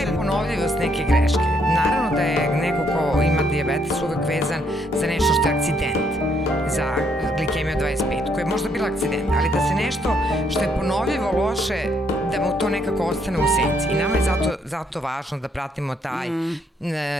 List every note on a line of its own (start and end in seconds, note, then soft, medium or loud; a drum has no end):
0.00 1.02 G1 medium
0.00 0.31 F3 medium
0.00 0.31 A3 medium
0.00 0.31 D4 medium
0.00 0.32 F4 medium
0.06 0.48 D3 medium
0.06 0.48 D4 medium
0.06 0.48 D5 medium
0.06 high bongo soft
0.32 0.82 D3 medium
0.32 0.82 G3 medium
0.32 0.82 A#3 medium
0.32 0.82 D4 medium
0.32 0.83 G4 medium
0.32 high bongo medium
0.57 0.99 G3 medium
0.57 0.99 G4 medium
0.57 1.00 A#4 medium
0.57 0.86 F5 medium
0.83 1.07 D3 medium
0.83 1.08 G3 medium
0.83 1.08 A#3 medium
0.83 1.08 D4 medium
0.83 1.07 G4 medium
0.83 1.09 G5 loud
0.83 high bongo soft
1.08 1.81 D2 medium
1.08 1.30 D3 medium
1.08 1.34 A#3 soft
1.08 1.30 D4 medium
1.08 1.33 D4 soft
1.08 1.33 G4 medium
1.08 1.30 D5 medium
1.08 1.17 A#5 loud
1.08 high bongo soft
1.34 1.55 F#3 medium
1.34 1.55 F#4 medium
1.34 1.55 A4 medium
1.34 1.59 A5 loud
1.34 muted nylon-string guitar stroke soft
1.34 high bongo medium
1.59 2.02 F#3 medium
1.59 1.84 A3 soft
1.59 1.84 D4 soft
1.59 1.84 F#4 soft
1.59 2.02 F#4 medium
1.59 2.02 A4 medium
1.59 2.14 A5 loud
1.59 high bongo soft
1.85 3.06 G1 medium
1.85 2.34 D3 medium
1.85 2.36 A3 medium
1.85 2.35 D4 medium
1.85 2.36 F#4 medium
1.85 high bongo medium
1.85 low bongo medium
2.11 2.32 D3 medium
2.11 2.32 D4 medium
2.11 2.32 D5 medium
2.11 2.63 F5 medium
2.11 high bongo soft
2.35 2.85 D3 medium
2.35 2.58 D3 medium
2.35 2.86 F3 medium
2.35 2.87 A#3 medium
2.35 2.87 D4 medium
2.35 2.58 D4 medium
2.35 2.87 G4 medium
2.35 2.58 D5 medium
2.35 high bongo medium
2.62 3.04 F3 medium
2.62 3.04 F4 medium
2.62 3.04 G4 medium
2.62 3.11 F5 medium
2.62 high bongo soft
2.87 3.12 D3 medium
2.87 3.12 F3 medium
2.87 3.12 A#3 medium
2.87 3.12 D4 medium
2.87 3.11 G4 medium
2.87 high bongo soft
3.13 3.86 D2 medium
3.13 3.34 D3 medium
3.13 3.37 A#3 soft
3.13 3.37 D4 soft
3.13 3.34 D4 medium
3.13 3.37 G4 soft
3.13 3.34 D5 medium
3.13 3.87 G5 loud
3.13 high bongo soft
3.38 3.60 F3 medium
3.38 3.60 F4 medium
3.38 3.60 G4 medium
3.38 muted nylon-string guitar stroke medium
3.38 high bongo medium
3.63 4.06 F3 medium
3.63 3.89 A#3 soft
3.63 3.89 D4 soft
3.63 4.07 F4 medium
3.63 3.88 G4 soft
3.63 4.07 G4 medium
3.89 5.11 G1 medium
3.89 4.40 D3 medium
3.89 4.40 F3 medium
3.89 4.40 A#3 medium
3.89 4.41 D4 medium
3.89 4.41 G4 medium
3.89 high bongo medium
3.89 low bongo medium
4.16 4.37 D3 medium
4.16 4.37 D4 medium
4.16 4.37 D5 medium
4.16 high bongo soft
4.41 4.91 D3 medium
4.41 4.91 G3 medium
4.41 4.92 A#3 medium
4.41 4.92 D4 medium
4.41 4.92 A4 medium
4.41 high bongo medium
4.67 5.09 G3 medium
4.67 5.09 G4 medium
4.67 5.09 A4 medium
4.92 5.17 D3 medium
4.92 5.17 G3 medium
4.92 5.17 A#3 medium
4.92 5.18 D4 medium
4.92 5.17 A4 medium
4.92 high bongo medium
5.18 5.91 D2 medium
5.18 5.39 G3 medium
5.18 5.43 A#3 soft
5.18 5.43 D4 soft
5.18 5.39 G4 medium
5.18 5.43 A4 soft
5.18 5.40 A4 medium
5.18 5.47 A#5 loud
5.18 high bongo soft
5.44 5.65 D3 medium
5.44 5.65 D4 medium
5.44 5.65 D5 medium
5.44 6.47 G5 loud
5.44 muted nylon-string guitar stroke soft
5.44 high bongo medium
5.69 6.11 G3 medium
5.69 5.95 A#3 soft
5.69 5.94 D4 soft
5.69 6.11 G4 medium
5.69 5.94 A4 soft
5.69 6.12 A4 medium
5.69 high bongo soft
5.95 7.16 C2 medium
5.95 6.45 D3 medium
5.95 6.45 G3 medium
5.95 6.46 A#3 medium
5.95 6.46 D4 medium
5.95 6.46 A4 medium
5.95 high bongo medium
5.95 low bongo medium
6.20 6.42 D#3 medium
6.20 6.42 D#4 medium
6.20 6.42 D#5 medium
6.20 high bongo soft
6.46 6.96 C3 medium
6.46 6.67 D#3 medium
6.46 6.96 D#3 medium
6.46 6.97 G3 medium
6.46 6.97 C4 medium
6.46 6.67 D#4 medium
6.46 6.97 G4 medium
6.46 6.67 D#5 medium
6.46 6.75 F5 medium
6.46 high bongo medium
6.72 7.14 G3 medium
6.72 7.14 G4 medium
6.72 7.14 C5 medium
6.72 8.26 D#5 medium
6.72 high bongo soft
6.97 7.22 C3 medium
6.97 7.22 D#3 medium
6.97 7.22 G3 medium
6.97 7.22 C4 medium
6.97 7.21 G4 medium
6.97 high bongo medium
7.22 7.71 C2 medium
7.22 7.65 G3 medium
7.22 7.47 G3 soft
7.22 7.48 C4 soft
7.22 7.47 G4 soft
7.22 7.65 G4 medium
7.22 7.65 C5 medium
7.22 high bongo soft
7.48 muted nylon-string guitar stroke soft
7.48 high bongo medium
7.74 7.98 A1 medium
7.74 8.16 G3 medium
7.74 7.99 G3 soft
7.74 7.99 C4 soft
7.74 7.98 G4 soft
7.74 8.16 G4 medium
7.74 8.16 C5 medium
7.99 9.21 G1 medium
7.99 8.50 C3 medium
7.99 8.50 D#3 medium
7.99 8.50 G3 medium
7.99 8.50 C4 medium
7.99 8.51 G4 medium
7.99 high bongo medium
7.99 low bongo medium
8.25 8.67 D4 medium
8.25 8.67 D5 medium
8.25 high bongo soft
8.51 9.00 D3 medium
8.51 9.01 G3 medium
8.51 9.01 A#3 medium
8.51 9.01 D4 medium
8.51 9.02 A4 medium
8.51 high bongo medium
8.76 9.18 G3 medium
8.76 9.18 G4 medium
8.76 9.19 A4 medium
9.01 9.26 D3 medium
9.01 9.26 G3 medium
9.01 9.27 A#3 medium
9.01 9.27 D4 medium
9.01 9.26 A4 medium
9.01 high bongo medium
9.27 10.01 D2 medium
9.27 9.49 G3 medium
9.27 9.53 A#3 soft
9.27 9.53 D4 soft
9.27 9.49 G4 medium
9.27 9.52 A4 medium
9.27 9.49 A4 medium
9.27 9.52 A#5 loud
9.27 high bongo soft
9.53 9.74 D3 medium
9.53 9.74 D4 medium
9.53 9.75 D5 medium
9.53 9.78 A5 loud
9.53 muted nylon-string guitar stroke medium
9.53 high bongo medium
9.79 10.21 G3 medium
9.79 10.04 A#3 soft
9.79 10.04 D4 soft
9.79 10.21 G4 medium
9.79 10.03 A4 soft
9.79 10.21 A4 medium
9.79 10.04 G5 medium
9.79 high bongo soft
10.04 11.26 C2 medium
10.04 10.55 D3 medium
10.04 10.55 G3 medium
10.04 10.55 A#3 medium
10.04 10.55 D4 medium
10.04 10.55 A4 medium
10.04 10.34 A5 loud
10.04 high bongo medium
10.04 low bongo medium
10.30 10.51 D#3 medium
10.30 10.51 D#4 medium
10.30 10.51 D#5 medium
10.30 11.08 G5 medium
10.30 high bongo soft
10.55 11.06 C3 medium
10.55 10.76 D#3 medium
10.55 11.06 D#3 medium
10.55 11.06 G3 medium
10.55 11.06 C4 medium
10.55 10.76 D#4 medium
10.55 11.06 G4 medium
10.55 10.77 D#5 medium
10.55 high bongo medium
10.81 11.23 G3 medium
10.81 11.23 G4 medium
10.81 11.24 C5 medium
10.81 high bongo soft
11.07 11.31 C3 medium
11.07 11.32 D#3 medium
11.07 11.32 G3 medium
11.07 11.32 C4 medium
11.07 11.31 G4 medium
11.07 high bongo medium
11.32 12.05 C2 medium
11.32 11.74 G3 medium
11.32 11.58 G3 soft
11.32 11.58 C4 soft
11.32 11.75 G4 medium
11.32 11.57 G4 medium
11.32 11.75 C5 medium
11.32 high bongo soft
11.58 muted nylon-string guitar stroke soft
11.58 high bongo medium
11.83 12.26 G3 medium
11.83 12.09 G3 soft
11.83 12.09 C4 soft
11.83 12.26 G4 medium
11.83 12.08 G4 soft
11.83 12.26 C5 medium
12.09 13.31 G1 medium
12.09 12.59 C3 medium
12.09 12.60 D#3 medium
12.09 12.60 G3 medium
12.09 12.60 C4 medium
12.09 12.60 G4 medium
12.09 high bongo medium
12.09 low bongo medium
12.35 12.77 D4 medium
12.35 12.77 D5 medium
12.35 high bongo soft
12.60 13.10 D3 medium
12.60 13.11 G3 medium
12.60 13.11 A#3 medium
12.60 13.11 D4 medium
12.60 13.11 A4 medium
12.60 high bongo medium
12.86 13.28 G3 medium
12.86 13.28 G4 medium
12.86 13.28 A4 medium
13.11 13.36 D3 medium
13.11 13.36 G3 medium
13.11 13.37 A#3 medium
13.11 13.37 D4 medium
13.11 13.36 A4 medium
13.11 high bongo medium
13.37 14.10 A#1 medium
13.37 13.59 G3 medium
13.37 13.62 A#3 soft
13.37 13.62 D4 soft
13.37 13.59 G4 medium
13.37 13.62 A4 soft
13.37 13.59 A4 medium
13.37 13.62 G5 medium
13.37 13.66 A#5 loud
13.37 high bongo soft
13.63 13.84 D3 medium
13.63 13.84 D4 medium
13.63 14.53 D5 medium
13.63 13.84 D5 medium
13.63 14.53 G5 loud
13.63 muted nylon-string guitar stroke medium
13.63 high bongo medium
13.89 14.31 G3 medium
13.89 14.14 A#3 soft
13.89 14.14 D4 soft
13.89 14.31 G4 medium
13.89 14.13 A4 soft
13.89 14.31 A4 medium
13.89 high bongo soft
14.14 14.53 C2 medium
14.14 14.53 D3 medium
14.14 14.53 G3 medium
14.14 14.53 A#3 medium
14.14 14.53 D4 medium
14.14 14.53 A4 medium
14.14 high bongo medium
14.14 low bongo medium
14.40 14.53 D#3 medium
14.40 14.53 D#4 medium
14.40 14.53 D#5 medium
14.40 high bongo soft